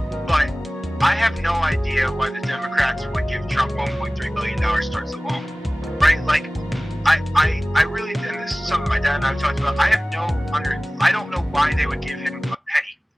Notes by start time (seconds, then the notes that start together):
Already playing: G#1 C#3 F#3 B3 C#4 B4 D#5 A#5
0.11 F#3 B3 C#4 A#4, closed hi-hat
0.29 D#2 D#5, kick, closed hi-hat
0.48 F#1, closed hi-hat
0.65 C#5, closed hi-hat
0.83 D#2, closed hi-hat
1.00 snare, closed hi-hat
1.19 closed hi-hat
1.36 F#1, closed hi-hat
1.55 closed hi-hat
1.70 F#3 G#3 A#3 F4 G#4, kick, closed hi-hat
1.91 closed hi-hat
2.08 F#1, closed hi-hat
2.26 closed hi-hat
2.43 F5, snare, closed hi-hat
2.62 closed hi-hat
2.79 F#1, closed hi-hat
2.96 A#2 F#3 F4 G#4, closed hi-hat
3.14 D#5, kick, closed hi-hat
3.50 C#2 C#5, snare, closed hi-hat
3.70 closed hi-hat
3.86 snare, closed hi-hat
4.05 closed hi-hat
4.21 C#2 B4, closed hi-hat
4.41 closed hi-hat
4.56 D#3 F3 B3 D#4 F4 B4 A#5, kick, closed hi-hat
4.77 closed hi-hat
4.93 C#2, closed hi-hat
5.12 closed hi-hat
5.29 snare, closed hi-hat
5.48 closed hi-hat
5.65 C#2, kick, closed hi-hat
5.82 F3 B3 D#4 A#4, closed hi-hat
6.01 G#1, kick, closed hi-hat
6.19 B1
6.37 closed hi-hat
6.55 G#1, closed hi-hat
6.72 snare, closed hi-hat
6.91 closed hi-hat
7.08 F#1, closed hi-hat
7.26 closed hi-hat
7.42 F#3 G#3 A#3 F4 G#4, kick, closed hi-hat
7.62 closed hi-hat
7.79 F#1, closed hi-hat
7.98 closed hi-hat
8.15 F5, snare, closed hi-hat
8.34 closed hi-hat
8.51 F#1, closed hi-hat
8.68 F#3 A#3 F4 G#4, closed hi-hat
8.86 D#5, kick, closed hi-hat
9.22 C#2 C#5, snare, closed hi-hat
9.40 closed hi-hat
9.57 snare, closed hi-hat
9.76 closed hi-hat
9.93 G#2 C#3 B3 F#5, closed hi-hat
10.12 closed hi-hat
10.28 F#3 B3 C#4 A#4, kick, closed hi-hat
10.48 closed hi-hat
10.65 G#1, closed hi-hat
10.83 closed hi-hat
11.01 snare, closed hi-hat
11.19 closed hi-hat
11.36 G#1, kick, closed hi-hat
11.53 F#3 B3 C#4 A#4, closed hi-hat
11.72 D#2, kick, closed hi-hat
11.90 F#1, closed hi-hat
12.08 closed hi-hat
12.26 closed hi-hat
12.43 snare, closed hi-hat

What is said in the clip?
but I have no idea why the Democrats would give Trump 1.3 billion dollars towards the wall, right? Like, I, I, I really, and this is something my dad and I have talked about. I have no under, I don't know why they would give him a penny,